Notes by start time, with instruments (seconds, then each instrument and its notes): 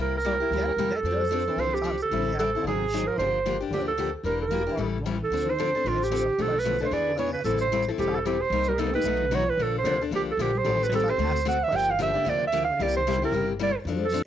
Already playing: upright bass C2, steel-string acoustic guitar C3 G3
0.00 steel-string acoustic guitar A#3 E4 G4, clarinet A#4
0.17 clarinet A#4
0.24 steel-string acoustic guitar C3 G3 A#3 E4 G4
0.40 steel-string acoustic guitar A#3 E4 G4
0.50 upright bass D2, steel-string acoustic guitar C3 G3 A#3 E4 G4
0.76 upright bass E2, steel-string acoustic guitar C3 G3 A#3 E4 G4
0.95 clarinet A4
1.03 upright bass F2, steel-string acoustic guitar F3 C4 D4 A4
1.31 steel-string acoustic guitar F3 C4 D4 A4
1.47 steel-string acoustic guitar C4 D4 A4
1.56 upright bass C2, steel-string acoustic guitar F3 C4 D4 A4, clarinet C5
1.74 clarinet G4
1.84 steel-string acoustic guitar F3 C4 D4 A4
2.02 clarinet A4
2.11 upright bass A1, steel-string acoustic guitar E3 G3 C4 E4 A4
2.39 steel-string acoustic guitar E3 G3 C4 E4 A4, clarinet A4
2.55 steel-string acoustic guitar C4 E4 A4
2.64 upright bass G#1, steel-string acoustic guitar D#3 F#3 C4 D#4, clarinet G#4
2.68 steel-string acoustic guitar G#4
2.93 steel-string acoustic guitar D#3 F#3 C4 D#4 G#4
3.07 clarinet A#4
3.18 upright bass G1, steel-string acoustic guitar D3 F3 A#3 D4 G4, clarinet C5
3.46 steel-string acoustic guitar D3 F3 A#3 D4 G4
3.60 steel-string acoustic guitar A#3 D4 G4
3.71 upright bass D2, steel-string acoustic guitar D3 F3 A#3 D4 G4, clarinet G4
3.88 clarinet A4
3.98 steel-string acoustic guitar D3 F3 A#3 D4 G4
4.23 upright bass E1, steel-string acoustic guitar E3 A#3 D4 G4, clarinet A#4
4.42 clarinet A#4
4.51 steel-string acoustic guitar E3 A#3 D4 G4
4.67 steel-string acoustic guitar A#3 D4 G4
4.77 upright bass A1, steel-string acoustic guitar E3 G3 C#4 E4 A4
5.06 steel-string acoustic guitar E3 G3 C#4 E4 A4
5.24 clarinet A4
5.30 upright bass D2, steel-string acoustic guitar D3 F3 C4 D4 A4
5.50 clarinet C5
5.59 steel-string acoustic guitar D3 F3 C4 D4 A4
5.75 steel-string acoustic guitar C4 D4 A4
5.84 upright bass A1, steel-string acoustic guitar D3 F3 C4 D4 A4, clarinet F4
6.04 clarinet G4
6.11 steel-string acoustic guitar D3 F3 C4 D4 A4
6.38 upright bass B1, steel-string acoustic guitar B2 F3 A3 D4 A4, clarinet A4
6.59 clarinet B4
6.65 steel-string acoustic guitar B2 F3 A3 D4 A4
6.80 steel-string acoustic guitar A3 D4 A4, clarinet B4
6.85 clarinet C5
6.91 upright bass E2, steel-string acoustic guitar E3 B3 D4 G#4, clarinet D5
7.18 steel-string acoustic guitar E3 B3 D4 G#4, clarinet C#5
7.33 clarinet B4
7.44 upright bass A1, steel-string acoustic guitar E3 G3 C4 E4 A4, clarinet A4
7.61 clarinet C5
7.72 steel-string acoustic guitar E3 G3 C4 E4 A4
7.89 steel-string acoustic guitar C4 E4 A4
7.98 upright bass E1, steel-string acoustic guitar E3 G3 C4 E4 A4, clarinet G4
8.14 clarinet A4
8.25 steel-string acoustic guitar E3 G3 C4 E4 A4, clarinet G4
8.41 clarinet C5
8.50 upright bass C2, steel-string acoustic guitar C3 G3 A#3 D#4 G4
8.68 clarinet A#4
8.78 steel-string acoustic guitar C3 G3 A#3 D#4 G4, clarinet A4
8.93 steel-string acoustic guitar A#3 D#4 G4, clarinet B4
9.04 upright bass B1, steel-string acoustic guitar B2 F#3 A3 D#4 F#4
9.31 steel-string acoustic guitar B2 F#3 A3 D#4 F#4, clarinet C#5
9.49 clarinet B4
9.58 upright bass A#1, steel-string acoustic guitar D3 F3 A#3 D4 A4
9.63 clarinet A4
9.78 clarinet C5
9.84 upright bass D2, steel-string acoustic guitar D3 F3 A#3 D4 A4
10.01 steel-string acoustic guitar A#3 D4 A4
10.11 upright bass C2, steel-string acoustic guitar D3 F3 A#3 D4 A4
10.16 clarinet G4
10.31 clarinet A4
10.37 upright bass A#1, steel-string acoustic guitar D3 F3 A#3 D4 A4
10.41 clarinet G4
10.58 clarinet C5
10.65 upright bass A1, steel-string acoustic guitar D#3 G3 C4 G4 A4
10.83 clarinet B4
10.92 steel-string acoustic guitar D#3 G3 C4 G4 A4, clarinet A4
11.06 steel-string acoustic guitar C4 G4 A4, clarinet C5
11.18 upright bass D2, steel-string acoustic guitar D3 A3 C4 F#4 A4
11.45 steel-string acoustic guitar D3 A3 C4 F#4 A4, clarinet F#5
11.63 clarinet E5
11.71 upright bass G1, steel-string acoustic guitar D3 F3 A#3 D4 G4
11.75 clarinet G5
11.90 clarinet F5
11.99 steel-string acoustic guitar D3 F3 A#3 D4 G4, clarinet E5
12.14 steel-string acoustic guitar A#3 D4 G4
12.25 upright bass D2, steel-string acoustic guitar D3 F3 A#3 D4 G4
12.29 clarinet D5
12.47 clarinet E5
12.52 steel-string acoustic guitar D3 F3 A#3 D4 G4
12.64 clarinet F5
12.79 upright bass C2, steel-string acoustic guitar C3 G3 A#3 E4 G4, clarinet D5
12.97 clarinet C5
13.07 steel-string acoustic guitar C3 G3 A#3 E4 G4
13.22 steel-string acoustic guitar A#3 E4 G4, clarinet A#4
13.32 upright bass G1, steel-string acoustic guitar C3 G3 A#3 E4 G4
13.59 steel-string acoustic guitar C3 G3 A#3 E4 G4, clarinet D5
13.85 upright bass F2, steel-string acoustic guitar F3 C4 D4 A4
14.05 clarinet A4
14.12 steel-string acoustic guitar F3 C4 D4 A4